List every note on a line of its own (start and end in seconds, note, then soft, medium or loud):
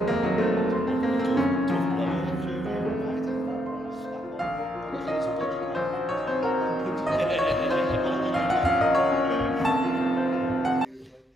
0.00 0.10 D#1 medium
0.00 0.10 F3 loud
0.00 0.10 G#3 loud
0.00 0.10 C4 medium
0.00 0.10 A#4 soft
0.00 0.10 C5 medium
0.00 0.10 A#5 medium
0.08 1.34 F1 medium
0.08 1.34 F2 medium
0.08 0.24 A#3 loud
0.23 0.40 F#3 medium
0.23 0.50 D#4 medium
0.38 0.87 A3 loud
0.38 0.66 C5 medium
0.57 0.82 A5 medium
0.72 0.98 C6 medium
0.87 1.04 C4 medium
0.87 1.14 A5 soft
1.03 1.20 A#3 medium
1.03 1.31 C5 soft
1.19 1.37 C4 medium
1.19 1.37 A4 soft
1.35 2.05 F#1 medium
1.35 2.04 F#2 medium
1.35 1.54 C#4 loud
1.55 1.83 C#4 soft
1.70 2.06 F3 medium
1.70 2.00 A#4 medium
1.90 2.08 F#5 soft
2.06 2.83 D#2 medium
2.06 2.64 F#3 medium
2.27 2.57 C4 soft
2.47 2.78 C5 soft
2.65 2.85 G#3 medium
2.65 2.86 F#5 soft
2.80 4.34 F2 medium
2.85 4.37 F1 soft
2.85 3.65 A3 medium
3.08 3.39 C4 soft
3.27 3.58 C5 soft
3.47 3.77 F5 soft
3.66 3.97 C6 soft
3.85 4.15 F5 soft
4.05 4.34 C5 soft
4.23 4.41 F4 soft
4.39 5.71 A#1 medium
4.39 5.09 F5 medium
4.58 4.86 A#4 soft
4.75 5.03 F4 soft
4.92 5.19 C#4 soft
5.08 5.36 A#4 medium
5.08 5.42 D#5 medium
5.27 5.53 F4 soft
5.41 5.69 C#4 soft
5.41 5.74 C#5 medium
5.60 5.76 F4 soft
5.75 7.04 A#1 medium
5.75 6.09 C5 medium
5.93 6.20 F#4 medium
6.09 6.37 D#4 medium
6.09 6.26 C#5 medium
6.27 6.54 C4 soft
6.27 6.44 C5 medium
6.43 6.70 F#4 medium
6.43 7.07 A#4 medium
6.61 6.86 D#4 medium
6.76 7.01 C4 medium
6.92 7.08 D#4 soft
7.07 8.32 A1 medium
7.07 7.39 D#5 loud
7.24 7.49 F4 medium
7.38 7.65 D#4 medium
7.38 7.71 C#5 loud
7.56 7.82 C4 medium
7.70 7.98 F4 medium
7.70 8.35 C5 loud
7.88 8.14 D#4 medium
8.05 8.30 C4 medium
8.19 8.35 D#4 medium
8.34 9.64 A#1 medium
8.34 8.50 F5 loud
8.50 8.76 F4 medium
8.50 8.66 F#5 loud
8.65 8.91 C#4 medium
8.65 8.81 F5 loud
8.81 9.07 A#4 medium
8.81 8.97 D#5 medium
8.95 9.24 F4 medium
8.95 9.66 C#5 loud
9.12 9.42 C#4 medium
9.30 9.60 A#3 medium
9.48 9.67 C#4 medium
9.60 10.85 F2 medium
9.65 10.85 F1 medium
9.65 10.64 A5 loud
9.84 10.11 F4 medium
10.01 10.27 C4 medium
10.17 10.43 C5 medium
10.33 10.59 F4 medium
10.50 10.76 C4 medium
10.65 10.85 C3 medium
10.65 10.82 F#5 loud
10.81 10.85 A5 loud